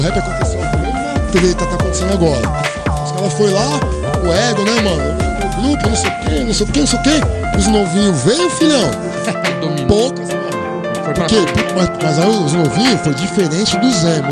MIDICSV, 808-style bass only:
0, 0, Header, 1, 2, 480
1, 0, Start_track
1, 0, Tempo, 425532
1, 107, Time_signature, 4, 2, 24, 8
1, 16128, End_track
2, 0, Start_track
2, 0, Title_t, "808-style bass"
2, 0, Program_c, 0, 38
2, 0, Note_on_c, 0, 29, 101
2, 423, Note_off_c, 0, 29, 0
2, 466, Note_on_c, 0, 41, 103
2, 707, Note_on_c, 0, 28, 98
2, 724, Note_off_c, 0, 41, 0
2, 821, Note_off_c, 0, 28, 0
2, 826, Note_on_c, 0, 33, 99
2, 1057, Note_off_c, 0, 33, 0
2, 1307, Note_on_c, 0, 29, 102
2, 1537, Note_off_c, 0, 29, 0
2, 1547, Note_on_c, 0, 29, 106
2, 2008, Note_off_c, 0, 29, 0
2, 2027, Note_on_c, 0, 38, 110
2, 2718, Note_off_c, 0, 38, 0
2, 2747, Note_on_c, 0, 50, 105
2, 2977, Note_off_c, 0, 50, 0
2, 3226, Note_on_c, 0, 50, 108
2, 4263, Note_off_c, 0, 50, 0
2, 4307, Note_on_c, 0, 38, 106
2, 4547, Note_on_c, 0, 50, 96
2, 4564, Note_off_c, 0, 38, 0
2, 4661, Note_off_c, 0, 50, 0
2, 4666, Note_on_c, 0, 38, 106
2, 4906, Note_on_c, 0, 50, 102
2, 4923, Note_off_c, 0, 38, 0
2, 5135, Note_off_c, 0, 50, 0
2, 5387, Note_on_c, 0, 38, 104
2, 5848, Note_off_c, 0, 38, 0
2, 5867, Note_on_c, 0, 29, 102
2, 6346, Note_on_c, 0, 41, 97
2, 6363, Note_off_c, 0, 29, 0
2, 6466, Note_on_c, 0, 29, 98
2, 6483, Note_off_c, 0, 41, 0
2, 6581, Note_off_c, 0, 29, 0
2, 6586, Note_on_c, 0, 41, 104
2, 6817, Note_off_c, 0, 41, 0
2, 7066, Note_on_c, 0, 29, 100
2, 8103, Note_off_c, 0, 29, 0
2, 8146, Note_on_c, 0, 41, 105
2, 8386, Note_on_c, 0, 28, 97
2, 8403, Note_off_c, 0, 41, 0
2, 8500, Note_off_c, 0, 28, 0
2, 8506, Note_on_c, 0, 33, 101
2, 8737, Note_off_c, 0, 33, 0
2, 16128, End_track
0, 0, End_of_file